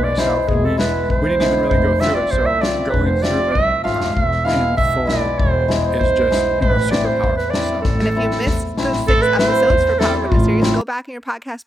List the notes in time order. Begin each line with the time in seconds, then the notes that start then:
Already playing: B1 G#3
0.04 D5
0.17 G#3 B3 E4 C5, snare
0.48 E1 G#4, kick
0.65 A4
0.77 G#3 B3 E4 B4, snare
1.10 B1 C5, kick
1.40 G#3 B3 E4, snare
1.69 F1 C5, kick
2.00 A3 C4 F4 E5, snare
2.14 D5
2.31 C2 C5, kick
2.46 E5
2.61 A3 C4 F4 D5, snare
2.90 F1 B4, kick
3.06 C5
3.22 A3 C4 F4 D5, snare
3.51 C2 E5, kick
3.84 G#1 A3 C4 F4 F5, snare
4.00 F1, snare
4.15 E1 E5, kick
4.32 snare
4.45 G#3 B3 E4 F5, snare
4.77 B1 E5, kick
5.06 G#3 B3 E4 D5, snare
5.39 E1 C5, kick
5.68 G#3 B3 E4, snare
5.80 C5 D5
5.99 B1 C5, kick
6.31 G#3 B3 E4, snare
6.61 A1 B4, kick
6.78 snare
6.91 A3 C4 E4 D5, snare
7.05 C5
7.23 E2, kick
7.37 B4, snare
7.50 A3 D5, snare
7.54 C4 E4
7.82 A1 A4, kick, snare
7.99 snare
8.16 A3 C4 E4
8.31 snare
8.46 E2, kick, snare
8.77 B1 A3 C4 E4, snare
8.93 A1, snare
9.08 A1 A4, kick, crash
9.22 B4
9.38 A3 C4 E4 C5, snare
9.70 E2, kick
9.86 snare
9.99 A3 C4 E4 A4, snare
10.17 F4
10.32 A1, kick
10.61 A3 C4 E4, snare